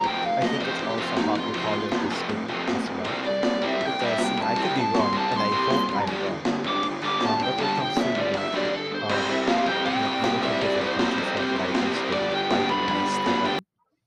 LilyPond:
<<
  \new Staff \with { instrumentName = "Lead electric guitar" } { \time 4/4 \key c \major \tempo 4 = 159 g''8 f''8 ees''8 c''8 g'8 f'8 ees'8 f'8~ | f'4. r2 r8 | r8 d''4 e''8 g''8 e''8 g''8 a''8 | g''8 a''8 c'''8 a''8 c'''2 |
r4. d'''8 r8 d'''8 a''8 g''8 | a''8 g''8 e''8 d''8 e''8 d''8 a'8 c''8 | c''8 e''8 f''8 g''8 g''4. e''8 | d''8 c''2 r4. |
d''8 g''4 b''8 b''4. g''8 | }
  \new Staff \with { instrumentName = "Overdriven electric guitar" } { \clef bass \time 4/4 \key c \major <f a c'>8 <f a>8 <f a>8 <f a c'>8 <f a>8 <f a c'>8 <f a>8 <f a>8 | <f a c'>8 <f a>8 <f a>8 <f a c'>8 <f a>8 <f a c'>8 <f a>8 <f a>8 | <c g c'>8 <c g>8 <c g>8 <c g c'>8 <c g>8 <c g c'>8 <c g>8 <c g>8 | <c g c'>8 <c g>8 <c g>8 <c g c'>8 <c g>8 <c g c'>8 <c g>8 <c g>8 |
<g, d g>8 <g, d>8 <g, d>8 <g, d g>8 <g, d>8 <g, d g>8 <g, d>8 <g, d>8 | <g, d g>8 <g, d>8 <g, d>8 <g, d g>8 <g, d>8 <g, d g>8 <g, d>8 <g, d>8 | <c g c' e'>4 <c g c' e'>8 <c g c' e'>8 <c g c' e'>4 <c g c' e'>8 <c g c' e'>8 | <c g c' e'>4 <c g c' e'>8 <c g c' e'>8 <c g c' e'>4 <c g c' e'>8 <c g c' e'>8 |
<g, d g b d'>4 <g, d g b d'>8 <g, d g b d'>8 <g, d g b d'>4 <g, d g b d'>8 <g, d g b d'>8 | }
  \new Staff \with { instrumentName = "Overdriven electric guitar" } { \clef bass \time 4/4 \key c \major <f, c f>8 <f, c>8 <f, c>8 <f, c f>8 <f, c>8 <f, c f>8 <f, c>8 <f, c>8 | <f, c f>8 <f, c>8 <f, c>8 <f, c f>8 <f, c>8 <f, c f>8 <f, c>8 <f, c>8 | <c g c'>8 <c g>8 <c g>8 <c g c'>8 <c g>8 <c g c'>8 <c g>8 <c g>8 | <c g c'>8 <c g>8 <c g>8 <c g c'>8 <c g>8 <c g c'>8 <c g>8 <c g>8 |
<g, d g>8 <g, d>8 <g, d>8 <g, d g>8 <g, d>8 <g, d g>8 <g, d>8 <g, d>8 | <g, d g>8 <g, d>8 <g, d>8 <g, d g>8 <g, d>8 <g, d g>8 <g, d>8 <g, d>8 | <c g c'>4 <c g c'>8 <c g c'>8 <c g c'>4 <c g c'>8 <c g c'>8 | <c g c'>4 <c g c'>8 <c g c'>8 <c g c'>4 <c g c'>8 <c g c'>8 |
<g, d g>4 <g, d g>8 <g, d g>8 <g, d g>4 <g, d g>8 <g, d g>8 | }
  \new Staff \with { instrumentName = "Picked electric bass" } { \clef bass \time 4/4 \key c \major f,,4 f,,8 f,,8 f,,8 f,,8 f,,8 f,,8 | f,,4 f,,8 f,,8 f,,8 f,,8 f,,8 f,,8 | c,4 c,8 c,8 c,8 c,8 c,8 c,8 | c,4 c,8 c,8 c,8 c,8 c,8 c,8 |
g,,4 g,,8 g,,8 g,,8 g,,8 g,,8 g,,8 | g,,4 g,,8 g,,8 g,,8 b,,8 r4 | c,8 c,8 c,8 f,8 c8 c,8 c,8 c,8 | c,8 c,8 c,8 f,8 c8 c,8 c,8 c,8 |
g,,8 g,,8 g,,8 c,8 g,8 g,,8 g,,8 g,,8 | }
  \new DrumStaff \with { instrumentName = "Drums" } \drummode { \time 4/4 <cymc bd>8 cymc8 <cymc sn>8 <cymc bd>8 <cymc bd>8 cymc8 <cymc sn>8 <cymc bd>8 | <cymc bd>8 cymc8 <cymc sn>8 <cymc bd>8 <cymc bd>8 cymc8 <cymc sn>8 <cymc bd>8 | <cymc bd>8 cymc8 <cymc sn>8 <cymc bd>8 <cymc bd>8 cymc8 <cymc sn>8 <cymc bd>8 | <cymc bd>8 cymc8 <cymc sn>8 <cymc bd>8 <cymc bd>8 cymc8 <cymc sn>8 <cymc bd>8 |
<cymc bd>8 cymc8 <cymc sn>8 <cymc bd>8 <cymc bd>8 cymc8 <cymc sn>8 <cymc bd>8 | <cymc bd>8 cymc8 <cymc sn>8 <cymc bd>8 <cymc bd>8 cymc8 r4 | <cymc bd>8 cymc8 <cymc sn>8 <cymc bd>8 <cymc bd>8 cymc8 <cymc sn>8 cymc8 | <cymc bd>8 cymc8 <cymc sn>8 <cymc bd>8 <cymc bd>8 cymc8 <cymc sn>8 cymc8 |
<cymc bd>8 cymc8 <cymc sn>8 <cymc bd>8 <cymc bd>8 cymc8 <cymc sn>8 cymc8 | }
>>